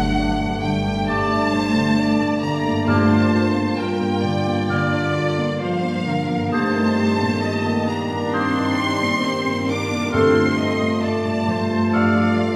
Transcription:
Already playing: timpani G2, felt piano G2 D3 A3 D4, harp G2 D4, double bass section G2, cello section F#3, french horn section A3 D4, violin section F#5
0.19 felt piano D4
0.40 felt piano A3
0.61 felt piano D3, cello section G3, violin section G5
0.84 felt piano A3
1.06 felt piano G2, cello section A3, clarinet A3, viola section D5, oboe D5, violin section A5, flute A6
1.30 felt piano D4
1.53 felt piano A3, viola section C5
1.76 felt piano D3
1.98 felt piano D4, viola section D5
2.21 felt piano A3
2.42 felt piano D3, cello section A#3, viola section D5, violin section A#5
2.66 felt piano A3
2.70 harp G2
2.75 harp G3
2.80 harp D4
2.84 felt piano G2, timpani G2, french horn section A#2 F4, cello section A3, harp F4, violin section A5, flute F6
2.88 double bass section G2, clarinet A#3, viola section C5, oboe D5
3.10 felt piano D4
3.33 felt piano F4
3.55 felt piano A#3
3.78 cello section G3, felt piano F4, viola section A#4, violin section G5
4.01 felt piano A#3
4.24 felt piano D3, viola section D5
4.47 felt piano A#3
4.70 felt piano D3, cello section D3, clarinet A#3, oboe D5, violin section D5, flute F6
4.92 felt piano D4
5.15 felt piano F4
5.38 felt piano A#3
5.60 cello section F3, felt piano F4, viola section C5, violin section F5
5.83 felt piano A#3
6.06 felt piano D3, viola section A#4
6.30 felt piano A#3
6.34 harp G2
6.39 harp C4
6.43 harp D#3
6.48 french horn section D#3, harp G4
6.52 double bass section G2, felt piano G2, french horn section A#2, cello section A3, clarinet A#3, viola section C5, oboe C5, violin section A5, flute D#6
6.75 felt piano D#4
6.98 felt piano G4
7.20 felt piano A#2
7.42 felt piano G4, viola section D#5
7.65 felt piano A#3
7.88 felt piano G3, cello section A#3, viola section D4, violin section A#5
8.11 felt piano A#3
8.33 felt piano G3, clarinet A#3, cello section C4, oboe C5, violin section C6, flute D#6
8.57 felt piano D#4
8.79 felt piano G4
9.02 felt piano A#3
9.24 felt piano G4, viola section C5
9.47 felt piano A#3
9.69 felt piano G3, cello section D4, viola section A#4, violin section D6
9.91 felt piano A#3
9.96 harp G2
10.00 harp A3
10.05 harp F4
10.10 felt piano G2, harp A4, oboe A4, viola section C5, violin section C6, flute F6
10.14 double bass section G2, timpani G2, french horn section A3 F4, clarinet A3, cello section C4, violin section C6
10.36 felt piano F4
10.58 felt piano A4, viola section D#5
10.81 felt piano A3
11.03 cello section A3, felt piano A4, viola section D5, violin section A5
11.25 felt piano A3
11.48 felt piano F3, viola section C5
11.71 felt piano A3
11.93 felt piano G2, cello section F3, clarinet A3, oboe A4, viola section D5, violin section F5, flute F6
12.16 felt piano F4
12.39 felt piano A4

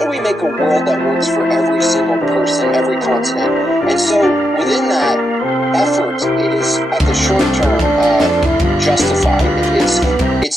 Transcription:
Already playing: grand piano A#2, tonewheel organ F4 A#4 D5 G#5
0.17 grand piano A#3 F4 G#4 D5
0.41 french horn A#3
0.57 tonewheel organ F3 C5 E5 A5, grand piano A3 C4 E4 F4 C5, french horn C4
0.98 grand piano A3 C4 E4 F4 C5
1.23 french horn E4
1.39 grand piano A3 C4 E4 F4 C5
1.80 grand piano A3 C4 E4 F4 C5
2.20 tonewheel organ E3 G4 A#5, grand piano E3 A#3 C4 E4 G4 C5, french horn D4
2.62 grand piano A#3 C4 E4 G4 C5, french horn C4
3.02 grand piano A#3 C4 E4 G4 C5, french horn A#3
3.25 french horn C4
3.42 grand piano A#3 C4 E4 G4 C5, french horn D4
3.66 french horn E4
3.79 grand piano G2 A#3 D4 F4 G4 D5, tonewheel organ D5 F5
3.84 french horn F4
4.06 french horn E4
4.22 grand piano A#3 D4 F4 G4 D5, french horn D4
4.61 grand piano A#3 D4 F4 G4 D5, french horn C4
5.01 grand piano A#3 D4 F4 G4 D5, french horn A#3
5.40 grand piano C3 C4 F4 A4, tonewheel organ C4 A4 C5 C6, french horn C4
5.82 grand piano C4 F4 C5, french horn D4
6.06 french horn C4
6.21 grand piano C3 A#3 C4 E4 G4 C5, french horn E4, tonewheel organ A#4 E5 G5
6.60 grand piano A#3 C4 E4 G4 C5, french horn E4
7.00 fingered electric bass D2, grand piano D3 A3 C4 D4 F4 C5, french horn C4, tonewheel organ A4 D5 F5 C6, kick, ride bell
7.23 ride bell
7.39 fingered electric bass C2, grand piano A3 C4 D4 F4 D5, snare, ride bell
7.63 fingered electric bass A2, french horn E4, kick, ride bell
7.79 fingered electric bass A1, grand piano A3 C4 D4 F4 A4, french horn D4, kick, ride bell
8.03 ride bell
8.19 fingered electric bass F2, grand piano A3 C4 D4 F4 A4, snare, ride bell
8.32 snare
8.42 fingered electric bass F1, french horn E4, kick, snare, ride bell
8.60 fingered electric bass G1, grand piano G2 G3 B3 D4 F4 B4, french horn F4, tonewheel organ G4 B5, kick, ride bell
8.83 ride bell
8.99 fingered electric bass F1, grand piano G3 B3 D4 F4 B4, french horn G4, snare, ride bell
9.22 fingered electric bass C2, french horn D4, kick, ride bell
9.39 fingered electric bass D2, grand piano G3 B3 D4 F4 B4, french horn F4, kick, ride bell
9.63 ride bell
9.80 fingered electric bass B1, grand piano G3 B3 D4 F4 B4, snare, ride bell
10.02 french horn B3, kick, snare, ride bell
10.19 fingered electric bass C2, grand piano C3 A#3 C4 E4 G4 C5, french horn C4, tonewheel organ C5 E5 A#5, kick, ride bell

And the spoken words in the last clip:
do we make a world that works for every single person, every continent? And so within that effort, it is at the short term uh, justified. It, it's it's